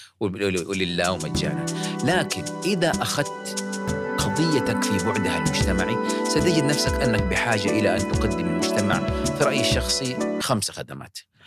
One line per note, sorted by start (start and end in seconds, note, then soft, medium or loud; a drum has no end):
0.55 3.06 E3 medium
0.55 7.78 G3 medium
0.55 3.06 D4 medium
0.55 3.06 F#4 medium
0.55 10.41 B4 medium
0.55 10.41 B5 medium
0.55 shaker soft
0.73 shaker soft
1.04 shaker medium
1.20 shaker soft
1.35 high conga medium
1.35 low conga medium
1.35 shaker soft
1.68 shaker medium
1.83 shaker medium
1.99 shaker soft
2.14 high conga medium
2.31 shaker medium
2.46 shaker medium
2.62 shaker soft
2.93 high conga medium
2.93 shaker medium
3.09 7.78 B3 medium
3.09 5.59 C#4 medium
3.09 7.78 A4 medium
3.09 shaker medium
3.25 shaker soft
3.57 shaker medium
3.73 shaker soft
3.88 high conga medium
3.88 low conga medium
3.88 shaker soft
4.19 low conga medium
4.19 shaker medium
4.36 shaker medium
4.52 shaker soft
4.66 high conga medium
4.83 shaker medium
4.99 shaker medium
5.15 shaker soft
5.45 high conga medium
5.45 low conga medium
5.45 shaker medium
5.59 6.04 A3 medium
5.59 6.04 D4 medium
5.59 6.04 E4 medium
5.59 7.80 E4 medium
5.59 6.05 G4 medium
5.59 6.05 B4 medium
5.59 kick loud
5.59 shaker medium
5.78 shaker soft
6.06 6.51 A3 medium
6.06 6.51 D4 medium
6.06 6.52 E4 medium
6.06 6.52 G4 medium
6.06 6.53 B4 medium
6.06 shaker medium
6.25 shaker soft
6.39 high conga medium
6.39 low conga medium
6.39 shaker soft
6.53 6.98 A3 medium
6.53 6.99 D4 medium
6.53 6.99 E4 medium
6.53 6.99 G4 medium
6.53 7.00 B4 medium
6.73 shaker medium
6.87 kick loud
6.87 shaker medium
7.01 7.21 A3 medium
7.01 7.22 D4 medium
7.01 7.22 E4 medium
7.01 7.23 G4 medium
7.01 7.23 B4 medium
7.01 shaker soft
7.18 kick medium
7.18 high conga medium
7.36 shaker medium
7.52 shaker medium
7.65 8.09 A3 medium
7.65 8.10 D4 medium
7.65 8.10 E4 medium
7.65 8.10 F#4 medium
7.65 8.11 D5 loud
7.65 shaker soft
7.82 10.41 F#3 medium
7.82 10.41 D4 medium
7.82 10.41 E4 medium
7.82 10.41 E5 medium
7.98 high conga medium
7.98 shaker medium
8.12 8.56 A3 medium
8.12 8.57 D4 medium
8.12 8.57 E4 medium
8.12 8.58 F#4 medium
8.12 8.58 C#5 medium
8.12 kick loud
8.12 shaker medium
8.31 shaker soft
8.59 9.04 A3 medium
8.59 9.04 D4 medium
8.59 9.05 E4 medium
8.59 9.05 F#4 medium
8.59 9.05 C#5 medium
8.59 shaker medium
8.78 shaker soft
8.93 high conga medium
8.93 low conga medium
8.93 shaker soft
9.07 9.51 A3 medium
9.07 9.52 D4 medium
9.07 9.52 E4 medium
9.07 9.53 F#4 medium
9.07 9.53 C#5 medium
9.07 kick medium
9.24 low conga medium
9.24 shaker medium
9.42 shaker medium
9.54 9.74 A3 medium
9.54 9.75 D4 medium
9.54 9.75 E4 medium
9.54 9.76 F#4 medium
9.54 9.76 C#5 medium
9.54 shaker soft
9.71 kick medium
9.71 high conga medium
9.89 shaker medium
10.05 shaker medium
10.17 10.41 A3 medium
10.17 10.41 D4 medium
10.17 10.41 E4 medium
10.17 10.41 F#4 medium
10.17 10.41 D5 loud
10.17 shaker soft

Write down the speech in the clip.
ول- ولله ومجانا لكن إذا أخذت قضيتك في بعدها المجتمعي ستجد نفسك أنك بحاجة إلى أن تقدم للمجتمع في رأيي الشخصي خمس خدمات.